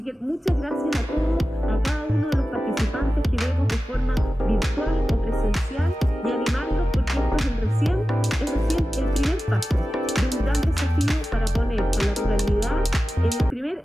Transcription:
0.47 C4 D4 E4 G4 A4 B4, kick
0.71 C4 D4 E4 G4 B4
0.88 D5
0.94 G5, kick, clap
1.09 C4 D4 E4 G4 B4
1.17 A1
1.40 A1, kick
1.63 G1 C4 D4 E4 G4 B4
1.78 A1
1.86 kick, clap
2.09 A2
2.32 C4 D4 E4 G4 B4, kick
2.55 C4 D4 E4 G4 B4
2.78 kick, clap
2.93 C4 D4 E4 G4 B4
3.01 A1
3.25 E2, kick
3.39 clap
3.63 A2
3.71 kick, clap
3.94 F1
4.17 C4 D#4 G4 G#4 A#4, kick
4.25 D#5
4.40 C4 D#4 G4 G#4 A#4
4.63 kick, clap
4.78 C4 D#4 G4 G#4 A#4
4.86 F1
5.09 F1, kick
5.32 D#1 C4 D#4 G4 G#4 A#4
5.47 F1
5.55 kick, clap
5.78 F2
6.01 C4 D#4 G4 G#4 A#4, kick
6.24 C4 D#4 G4 G#4 A#4
6.47 kick, clap
6.62 C4 D#4 G4 G#4 A#4
6.71 F1
6.94 C2, kick
7.09 clap
7.17 A#1 C4 D#4 G4 G#4 A#4
7.32 F1 C4 D#4 G4 G#4 A#4
7.40 kick, clap
7.63 A2
7.86 C4 D4 E4 G4 A4 B4, kick
8.09 C4 D4 E4 G4 B4, cross-stick
8.18 D5
8.24 closed hi-hat
8.32 kick, clap
8.47 C4 D4 E4 G4 B4, closed hi-hat
8.55 A1
8.70 cross-stick, closed hi-hat
8.78 A1, kick
8.93 closed hi-hat
9.01 G1 C4 D4 E4 G4 B4
9.16 A1, closed hi-hat
9.24 kick, clap
9.39 closed hi-hat
9.48 A2
9.62 closed hi-hat
9.71 C4 D4 E4 G4 B4, kick
9.94 C4 D4 E4 G4 B4, cross-stick
10.09 closed hi-hat
10.17 kick, clap
10.32 C4 D4 E4 G4 B4, closed hi-hat
10.40 A1
10.55 cross-stick, closed hi-hat
10.63 E2, kick
10.78 clap, closed hi-hat
11.01 A2, closed hi-hat
11.09 kick, clap
11.24 closed hi-hat
11.32 F1, cross-stick
11.47 closed hi-hat
11.55 C4 D#4 G4 G#4 A#4, kick
11.78 C4 D#4 G4 G#4 A#4, cross-stick
11.87 D#5
11.93 closed hi-hat
12.01 kick, clap
12.16 C4 D#4 G4 G#4 A#4, closed hi-hat
12.24 F1
12.39 cross-stick, closed hi-hat
12.48 F1, kick
12.62 closed hi-hat
12.71 D#1 C4 D#4 G4 G#4 A#4
12.86 F1, closed hi-hat
12.94 kick, clap
13.09 closed hi-hat
13.17 F2
13.32 closed hi-hat
13.40 C4 D#4 G4 G#4 A#4, kick

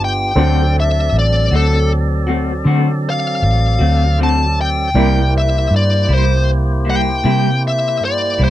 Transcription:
Already playing: G1 B3 D4 F4 G4 A4 B4
0.04 G5
0.35 D2 D3 F#3 A3 C4 D4 F#4 A4 C5 D5
0.80 E5
1.12 A1
1.19 D5
1.51 D2 A3 C4 F#4
1.56 A4
2.27 A3 C4 F#4
2.64 D3 A3 C4 F#4
3.10 F5
3.42 A1
3.79 D2 A3 C4 F#4
4.18 D3 A3 C4 F#4
4.23 A5
4.61 G5
4.94 C2 C3 G3 A#3 E4 G4 A#4 C5 D5
5.38 E5
5.71 G2
5.76 D5
6.09 C2 G3 A#3 E4
6.14 C5
6.85 G3 A#3 E4
6.90 G5
7.24 C3 G3 A#3 E4
7.68 E5
8.00 G2
8.05 D5
8.38 C2 G3 A#3 E4
8.44 C5

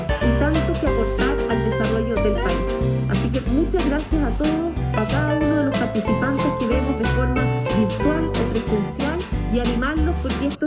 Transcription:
0.09 A4 D5, kick, crash
0.21 C2 C3 G3 A#3 E4 G4 A#4 D5, brush sweep, kick
0.53 C3 G3 A#3 E4 G4 C5 E5, snare, hi-hat pedal
0.74 snare
0.86 G1 C3 G3 A#3 E4 G4 C5, brush sweep, kick
1.17 C3 G3 A#3 E4 G4 A#4, snare, hi-hat pedal
1.38 A#3 C4 E4 G4, snare
1.50 C2 C3 G3 A#3 E4 G4 A#4, brush sweep, kick
1.71 G4 C5
1.83 C3 G3 A#3 E4 G4, snare, hi-hat pedal
2.16 G1 C3 G3 A#3 E4 G4 A#4 D5, brush sweep, kick
2.35 G4 C5
2.47 C3 G3 A#3 E4 G4, snare, hi-hat pedal
2.67 A#3 C4 E4 G4, snare
2.80 C2 C3 G3 A#3 E4 G4, brush sweep, kick
3.12 C3 G3 A#3 E4 G4, snare, hi-hat pedal
3.34 snare
3.46 G1 C3 G3 A#3 E4 G4, brush sweep, kick
3.78 C3 G3 A#3 C4 E4 G4, snare, hi-hat pedal
3.98 snare
4.11 G1 D3 F3 B3 D4 G4, brush sweep, kick
4.43 D2 D3 F3 B3 D4 F4 G4, snare, hi-hat pedal
4.76 C2 D3 F3 B3 D4 G4, brush sweep, kick
4.94 B4 E5
5.08 B1 D3 F3 B3 D4 G4, snare, hi-hat pedal
5.28 A4 D5
5.41 A1 E3 G3 C4 E4 A4 D5, brush sweep, kick
5.72 E3 G3 C4 E4 A4 C5 E5, snare, hi-hat pedal
5.94 snare
6.05 E1 E3 G3 C4 E4 A4 C5, brush sweep, kick
6.37 E3 G3 C4 E4 A4 C5, snare, hi-hat pedal
6.59 snare
6.70 D2 D3 A3 C4 D4 F#4 A4, brush sweep, kick
7.03 C2 D3 A3 C4 F#4 A4 B4, snare, hi-hat pedal
7.36 B1 D3 A3 C4 D4 F#4 A4, brush sweep, kick
7.66 A1 D3 A3 A4 C5, snare, hi-hat pedal
7.70 C4 F#4 A4
7.89 snare
8.00 G1 D3 F3 B3 D4 G4 B4, brush sweep, kick
8.34 D3 F3 G3 B3 D4 F4 G4, snare, hi-hat pedal
8.54 snare
8.67 D2 D3 F3 B3 D4 G4, brush sweep, kick
8.99 D3 F3 B3 D4 G4, snare, hi-hat pedal
9.19 snare
9.32 G1 D3 F3 B3 D4 G4, brush sweep, kick
9.64 D3 F3 B3 D4 G4, snare, hi-hat pedal
9.97 D2 D3 F3 B3 D4 G4, brush sweep, kick
10.29 D3 F3 G3 B3 D4 F4 G4, snare, hi-hat pedal
10.50 snare

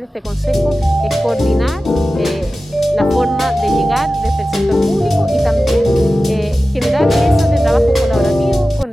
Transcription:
0.24 G1, open hi-hat
0.44 D5
0.53 C3 F3 A#3 E4 G4, closed hi-hat
0.71 open hi-hat
0.81 D2 G5, open hi-hat
1.00 E5
1.10 A1 D5, cross-stick, closed hi-hat
1.28 C5, open hi-hat
1.38 C2 D3 G3 C4 F4 A4, open hi-hat
1.67 F#1, closed hi-hat
1.85 E3 A3 D4 G4 A#4, open hi-hat
1.95 D2, open hi-hat
2.14 F3 A#3 E4 A4 C5
2.25 cross-stick, closed hi-hat
2.42 F#1, open hi-hat
2.52 G1, open hi-hat
2.73 D5
2.82 closed hi-hat
3.00 D3 G3 C4 F4 A4
3.10 D2 G5, open hi-hat
3.39 F5, cross-stick, closed hi-hat
3.57 G5, open hi-hat
3.67 G1 E3 A3 D4 G4 A#4, open hi-hat
3.96 closed hi-hat
4.14 open hi-hat
4.24 D2, open hi-hat
4.52 C2 G4, cross-stick, closed hi-hat
4.62 C2
4.69 G#1 C2 D3 G3 C4 F4 A4, open hi-hat
4.82 G1, open hi-hat
4.99 A2 F5
5.08 G2 E5, closed hi-hat
5.26 F#1 F2 D5, open hi-hat
5.38 C2, open hi-hat
5.55 E2 C5
5.66 D2 A#4, cross-stick, closed hi-hat
5.85 C3 F3 A#3 E4 G4, muted upright bass stroke, open hi-hat
5.95 C2 D2 A4, open hi-hat
6.24 closed hi-hat
6.42 open hi-hat
6.52 C2, open hi-hat
6.82 F2 D5, cross-stick, closed hi-hat
6.99 G2 E3 D4 G4 A4 A#4 E5
7.09 D2 A2 F5, snare, open hi-hat
7.27 G2 E5, kick
7.39 closed hi-hat
7.56 F2 D5, open hi-hat
7.66 C2 D2 A#4, open hi-hat
7.86 E2 C5
7.95 cross-stick, closed hi-hat
8.13 F2 C3 F3 A#3 E4 G4 D5, open hi-hat
8.23 G1, open hi-hat
8.51 G#1, closed hi-hat
8.70 open hi-hat

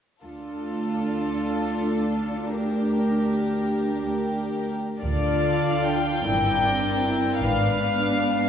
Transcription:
0.24 D2 D4 F4 A4
2.56 G4 A#4
4.99 D2 D3 D4 F4 A4 D5 F5
5.85 G5
6.26 G1 G2 C4 E4 A#4 D5
6.65 D4
7.04 E4
7.39 G#1 G#2 B3 D4 B4 D5 F5

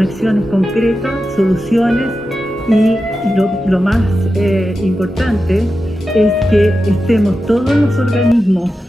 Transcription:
Already playing: B3 C#4 F4 G#4
0.19 C#3 D#4 F4 G#4 B4
0.60 C#3 D#4 F4 G#4 B4
1.01 C#3 D#4 F4 G#4 C#5
1.05 C#5
1.43 C#3 D#4 F4 G#4 B4
1.84 C#3 D#4 F4 G#4 C#5
1.90 B4
2.26 C#3 D#4 F4 G#4 B4
2.31 C#5
2.68 C#3 C#4 F4 G#4 A#4 E5
3.09 C#3 D#4 F4 G#4 B4
3.13 F5
3.52 C#3 D#4 F4 G#4 C#5
3.92 F#2 D3 F3 B3 C#4 E4 G#4 A#4 G5, kick, closed hi-hat
4.34 A#3 C#4 E4 F#4 G#4 A#4, closed hi-hat
4.75 C#4 E4 G#4 A#4, closed hi-hat
5.16 E2 C#4 E4 G#4 A#4, snare, closed hi-hat
5.59 C#4 E4 G#4 A#4, closed hi-hat
6.00 C#4 E4 G#4 A#4, closed hi-hat
6.07 D#5
6.42 F#2 C#4 E4 G#4 A#4, kick, snare, closed hi-hat
6.49 C#5
6.82 C#4 E4 G#4 C#5, closed hi-hat
7.24 C#4 E4 G#4 A#4, closed hi-hat
7.66 G#2 C#4 E4 G#4 A#4, snare, closed hi-hat
7.71 A#4
8.08 C#4 E4 G#4 A#4, closed hi-hat
8.13 D#5

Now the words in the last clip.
acciones concretas, soluciones y lo, más eh, importante es que estemos todos los organismos,